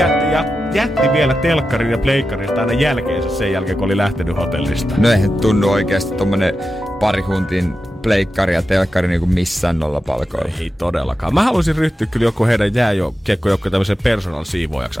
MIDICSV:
0, 0, Header, 1, 2, 480
1, 0, Start_track
1, 0, Key_signature, 2, "minor"
1, 0, Tempo, 882353
1, 521, Time_signature, 3, 2, 24, 8
1, 521, Tempo, 972447
1, 1001, Tempo, 1107011
1, 1481, Tempo, 1315789
1, 1961, Tempo, 1217039
1, 2921, Tempo, 1149425
1, 5056, End_track
2, 0, Start_track
2, 0, Title_t, "Grand piano"
2, 0, Program_c, 0, 0
2, 0, Control_c, 0, 64, 127
2, 0, Note_on_c, 0, 38, 55
2, 0, Note_on_c, 0, 45, 41
2, 0, Note_on_c, 0, 50, 44
2, 0, Note_on_c, 0, 57, 43
2, 0, Note_on_c, 0, 69, 72
2, 0, Note_on_c, 0, 71, 57
2, 0, Note_on_c, 0, 73, 59
2, 0, Note_on_c, 0, 74, 66
2, 0, Note_on_c, 0, 76, 74
2, 0, Note_on_c, 0, 78, 90
2, 43, Note_off_c, 0, 78, 0
2, 43, Note_on_c, 0, 78, 79
2, 48, Note_on_c, 0, 61, 37
2, 51, Note_off_c, 0, 74, 0
2, 51, Note_on_c, 0, 74, 61
2, 188, Note_off_c, 0, 57, 0
2, 296, Note_on_c, 0, 57, 35
2, 427, Note_off_c, 0, 61, 0
2, 505, Note_off_c, 0, 74, 0
2, 509, Note_off_c, 0, 38, 0
2, 523, Note_off_c, 0, 78, 0
2, 527, Note_off_c, 0, 76, 0
2, 527, Note_on_c, 0, 76, 91
2, 530, Note_off_c, 0, 57, 0
2, 532, Note_off_c, 0, 50, 0
2, 532, Control_c, 0, 64, 0
2, 533, Note_off_c, 0, 71, 0
2, 533, Note_off_c, 0, 73, 0
2, 534, Note_off_c, 0, 45, 0
2, 534, Note_off_c, 0, 69, 0
2, 535, Note_on_c, 0, 36, 51
2, 535, Note_on_c, 0, 72, 72
2, 610, Control_c, 0, 64, 127
2, 768, Note_on_c, 0, 43, 34
2, 1010, Note_on_c, 0, 55, 36
2, 1144, Note_off_c, 0, 43, 0
2, 1220, Note_off_c, 0, 72, 0
2, 1234, Note_off_c, 0, 76, 0
2, 1239, Note_on_c, 0, 74, 64
2, 1240, Note_on_c, 0, 71, 49
2, 1245, Note_on_c, 0, 59, 36
2, 1383, Note_off_c, 0, 55, 0
2, 1468, Note_off_c, 0, 71, 0
2, 1484, Note_off_c, 0, 74, 0
2, 1486, Note_on_c, 0, 72, 54
2, 1489, Note_on_c, 0, 60, 34
2, 1491, Note_on_c, 0, 67, 38
2, 1625, Note_off_c, 0, 59, 0
2, 1732, Note_on_c, 0, 59, 33
2, 1872, Note_off_c, 0, 60, 0
2, 1952, Note_off_c, 0, 36, 0
2, 1952, Note_off_c, 0, 67, 0
2, 1964, Note_off_c, 0, 72, 0
2, 1964, Note_on_c, 0, 74, 53
2, 1969, Note_off_c, 0, 59, 0
2, 1969, Note_on_c, 0, 35, 42
2, 1974, Control_c, 0, 64, 0
2, 2046, Note_on_c, 0, 42, 43
2, 2055, Control_c, 0, 64, 127
2, 2124, Note_on_c, 0, 47, 40
2, 2203, Note_on_c, 0, 50, 36
2, 2284, Note_on_c, 0, 54, 38
2, 2372, Note_on_c, 0, 59, 39
2, 2463, Note_on_c, 0, 61, 36
2, 2555, Note_on_c, 0, 66, 37
2, 2655, Note_on_c, 0, 71, 38
2, 2750, Note_on_c, 0, 73, 33
2, 2844, Note_on_c, 0, 78, 32
2, 2935, Note_on_c, 0, 83, 30
2, 3035, Note_on_c, 0, 85, 29
2, 3139, Note_on_c, 0, 90, 32
2, 3216, Note_off_c, 0, 74, 0
2, 3221, Note_off_c, 0, 35, 0
2, 3303, Note_off_c, 0, 42, 0
2, 3385, Note_off_c, 0, 47, 0
2, 3469, Note_off_c, 0, 50, 0
2, 3554, Note_off_c, 0, 54, 0
2, 3647, Note_off_c, 0, 59, 0
2, 3744, Note_off_c, 0, 61, 0
2, 3841, Note_off_c, 0, 66, 0
2, 3947, Note_off_c, 0, 71, 0
2, 4007, Note_off_c, 0, 90, 0
2, 4008, Note_off_c, 0, 85, 0
2, 4010, Note_off_c, 0, 83, 0
2, 4014, Note_off_c, 0, 78, 0
2, 4016, Note_off_c, 0, 73, 0
2, 4304, Control_c, 0, 64, 0
2, 5056, End_track
0, 0, End_of_file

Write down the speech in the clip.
jätti, jät, jätti vielä telkkarin ja pleikkarista aina jälkeensä sen jälkeen, kun oli lähtenyt hotellista. No eihän tunnu oikeasti tommonen pari huntin pleikkari ja telkkari niinku missään nolla palkoilla. Ei todellakaan. Mä haluaisin ryhtyä kyllä joku heidän jääjo kiekkojoukkojen tämmöisen personal siivoojaksi.